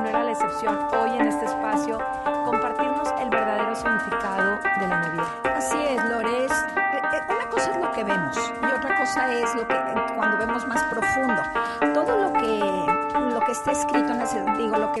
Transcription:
Already playing: D3 C4 D4 A4
0.14 D4
0.40 A4
0.67 D4
0.93 C4
1.19 D3
1.46 C4
1.72 D4
1.99 C4
2.26 D4
2.53 A4
2.79 D4
3.06 C4
3.32 C3
3.59 A#3
3.85 D#4
4.12 A#3
4.38 D#4
4.65 G4
4.91 D#4
5.18 A#3
5.45 C3
5.71 A#3
5.97 D#4
6.24 A#3
6.50 D#4
6.77 G4
7.03 D#4
7.30 A#3
7.57 C3
7.83 A#3
8.09 D#4
8.36 A#3
8.63 D#4
8.90 G4
9.16 D#4
9.43 A#3
9.70 C3
9.96 A#3
10.22 D#4
10.49 A#3
10.75 D#4
11.02 G4
11.29 D#4
11.55 A#3
11.82 D3
12.08 C4
12.35 A4
12.61 D4
12.88 A4
13.14 D4
13.41 A4
13.67 D4
13.94 D3
14.21 C4
14.47 A4
14.73 D4

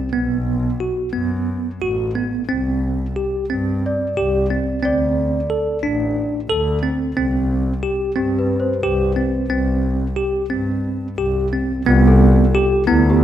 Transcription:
0.13 B1 B3
0.80 F#4
1.13 F#2 B3
1.82 A1 F#4
2.15 B3
2.49 C2 C4
3.16 G4
3.49 G2 C4
3.86 D5
4.17 C2 G4
4.51 C4
4.83 D2 C4 D5
5.50 A4
5.83 A1 D4
6.50 D2 A4
6.83 C4
7.16 C2 C4
7.83 G4
8.16 G2 C4 G4
8.39 B4
8.60 C5
8.82 C2 G4
9.16 C4
9.50 C2 C4
10.16 G4
10.50 G2 C4
11.18 C2 G4
11.53 C4
11.86 C2 B3 F4
12.08 A4
12.55 G4
12.87 D2 B3 E4
13.10 G4

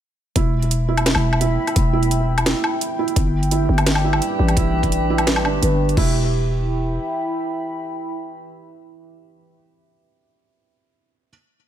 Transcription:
0.36 E1 E4, kick, closed hi-hat
0.53 B5
0.62 closed hi-hat
0.71 closed hi-hat
0.79 E5 G5
0.88 E4
0.97 closed hi-hat, low woodblock
1.06 snare, closed hi-hat
1.15 E1, low woodblock
1.33 low woodblock
1.41 E4, closed hi-hat
1.67 closed hi-hat, low woodblock
1.76 E1, kick, closed hi-hat
1.93 E4
2.03 closed hi-hat
2.11 closed hi-hat
2.38 closed hi-hat, low woodblock
2.46 E4, snare, closed hi-hat
2.64 low woodblock
2.81 closed hi-hat
2.99 E4
3.08 closed hi-hat
3.16 G1 G3 G4, kick, closed hi-hat
3.39 D4, closed hi-hat
3.44 B4
3.51 E4, closed hi-hat
3.69 G1
3.78 closed hi-hat, low woodblock
3.86 snare, closed hi-hat
3.95 low woodblock
4.04 E4
4.13 low woodblock
4.22 closed hi-hat
4.39 A1
4.48 closed hi-hat, low woodblock
4.57 E4, kick, closed hi-hat
4.83 kick, closed hi-hat
4.92 closed hi-hat
5.10 E4
5.18 closed hi-hat, low woodblock
5.27 snare, closed hi-hat
5.36 low woodblock
5.45 G1 D4, low woodblock
5.62 G1 B4, closed hi-hat
5.89 closed hi-hat
5.97 E1 E4, kick, crash
6.03 E5
6.08 G5
6.13 B5

